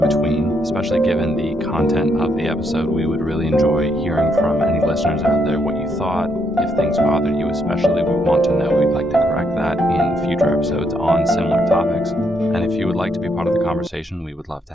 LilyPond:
<<
  \new Staff \with { instrumentName = "Felt piano" } { \time 4/4 \key d \minor \tempo 4 = 69 d''4 c''4 bes'2 | c''8. e''16 d''16 e''16 d''16 f''16 e''4. f''16 d''16 | e''4 d''16 bes'16 c''16 bes'16 c''8 e''8. g''16 f''8 | d''8. e''16 f''16 e''16 d''2 c''8 | }
  \new Staff \with { instrumentName = "Felt piano" } { \clef bass \time 4/4 \key d \minor d,16 bes16 e'16 g16 bes16 g16 e'16 g16 d,16 bes16 e'16 g16 bes16 g16 e'16 g16 | d,16 a16 c'16 g16 a16 g16 c'16 g16 d,16 a16 c'16 g16 a16 g16 c'16 g16 | d,16 a16 c'16 f16 a16 f16 c'16 f16 d,16 a16 c'16 f16 a16 f16 c'16 f16 | d,16 a16 e'16 f16 a16 f16 e'16 f16 a,16 a16 e'16 f16 a16 f16 e'16 f16 | }
>>